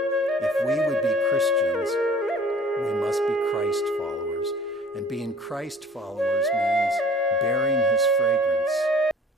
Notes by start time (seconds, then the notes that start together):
Already playing: F4
0.10 C#5
0.28 D#5
0.41 D#5
0.54 C#5
0.66 D#5
0.77 D#5
0.85 C#5 D#5
1.03 C#5
1.75 A#4
1.82 G#4
1.89 A#4
2.22 G#4
2.29 F5
2.37 G#4
6.18 C#5
6.50 F5
6.99 C#5
8.67 D#5